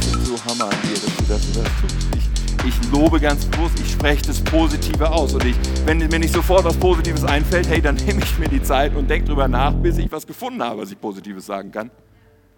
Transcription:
Already playing: A#1
0.02 open hi-hat, ride, shaker
0.14 closed hi-hat, high woodblock, shaker
0.25 closed hi-hat, shaker
0.37 closed hi-hat, shaker
0.49 open hi-hat, ride, shaker
0.60 closed hi-hat, high woodblock, shaker
0.72 snare, clap, closed hi-hat, shaker
0.84 snare, closed hi-hat, shaker
0.95 open hi-hat, ride, shaker
1.07 snare, closed hi-hat, shaker
1.19 F1, kick, closed hi-hat, crash
1.31 closed hi-hat
1.42 closed hi-hat
1.54 closed hi-hat
1.66 kick, clap, closed hi-hat
1.78 closed hi-hat
1.89 closed hi-hat
2.01 closed hi-hat
2.13 kick, closed hi-hat
2.24 closed hi-hat
2.36 closed hi-hat
2.48 closed hi-hat
2.60 kick, clap, closed hi-hat
2.71 closed hi-hat
2.83 closed hi-hat
2.95 closed hi-hat
3.06 kick, closed hi-hat
3.18 closed hi-hat
3.30 closed hi-hat
3.42 closed hi-hat
3.53 kick, clap, closed hi-hat
3.65 closed hi-hat
3.77 closed hi-hat
3.89 closed hi-hat
4.00 kick, closed hi-hat
4.12 closed hi-hat
4.24 closed hi-hat
4.35 closed hi-hat
4.47 kick, clap, closed hi-hat
4.59 closed hi-hat
4.70 closed hi-hat
4.82 closed hi-hat
4.94 C2, kick, closed hi-hat
5.06 closed hi-hat
5.17 closed hi-hat
5.29 closed hi-hat
5.41 kick, clap, closed hi-hat
5.53 closed hi-hat
5.64 closed hi-hat
5.76 closed hi-hat
5.88 kick, closed hi-hat
5.99 closed hi-hat
6.11 closed hi-hat
6.23 closed hi-hat
6.35 kick, clap, closed hi-hat
6.46 closed hi-hat
6.58 closed hi-hat
6.70 closed hi-hat
6.82 kick, closed hi-hat
6.93 clap, closed hi-hat
7.05 closed hi-hat
7.17 closed hi-hat
7.28 kick, clap, closed hi-hat
7.40 closed hi-hat
7.52 closed hi-hat
7.64 closed hi-hat
7.75 kick, closed hi-hat
7.87 closed hi-hat
7.99 closed hi-hat
8.11 closed hi-hat
8.22 kick, clap, closed hi-hat
8.34 closed hi-hat
8.46 F1, kick

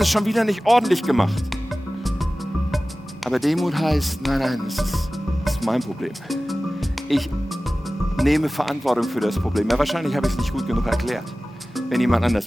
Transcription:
0.00 D#2 C3, low woodblock, shaker
0.17 shaker
0.35 shaker
0.69 shaker
0.84 C4, shaker
1.03 G3, shaker
1.18 G#2 F3
1.37 kick, shaker
1.52 G#1 C4, finger snap, shaker
1.71 kick, low woodblock, shaker
1.86 G3
2.05 G#1 F3, shaker
2.21 D#1 D#3, kick, shaker
2.39 G3, shaker
2.55 C#2 F3
2.74 A#1 C#3, kick, low woodblock, shaker
2.89 shaker
3.08 shaker
3.23 finger snap
3.42 shaker
3.57 C#4, shaker
3.76 G3, shaker
3.91 D#2 F3, kick
4.10 shaker
4.25 D#1 C#4, finger snap, shaker
4.44 low woodblock, shaker
4.59 G3
4.78 D#1 F3, low woodblock, shaker
4.94 D#1 D#3, kick, shaker
5.13 G3, shaker
5.28 C#2 F3
5.46 A#1 C#3, low woodblock, shaker
5.62 shaker
5.81 shaker
6.15 shaker
6.30 C#4, shaker
6.49 G3, shaker
6.64 F3
6.83 G#1, kick, shaker
6.98 C#4, finger snap, shaker
7.17 kick, low woodblock, shaker
7.32 G#1 G3
7.51 F3, shaker
7.66 F1 D#3, kick, shaker
7.85 G3, shaker
8.00 D#1 F3
8.19 C2 C3, kick, low woodblock, shaker
8.35 shaker
8.53 shaker
8.68 finger snap
8.87 shaker
9.03 C4, shaker
9.21 G3, shaker
9.37 F2 F3, kick
9.56 shaker
9.70 F1 C4, finger snap, shaker
9.89 low woodblock, shaker
10.05 G3
10.24 F1 F3, low woodblock, shaker
10.39 F1 D#3, kick, shaker
10.58 G3, shaker
10.73 D#1 F3
10.92 C2 C3, low woodblock, shaker
11.07 shaker
11.26 shaker
11.61 shaker
11.75 C4, shaker
11.94 G3, shaker
12.09 F2 F3
12.28 kick, shaker

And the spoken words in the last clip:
es schon wieder nicht ordentlich gemacht. Aber Demut heißt, nein, nein, das ist, das ist mein Problem. Ich nehme Verantwortung für das Problem. Ja, wahrscheinlich habe ich es nicht gut genug erklärt, wenn jemand anders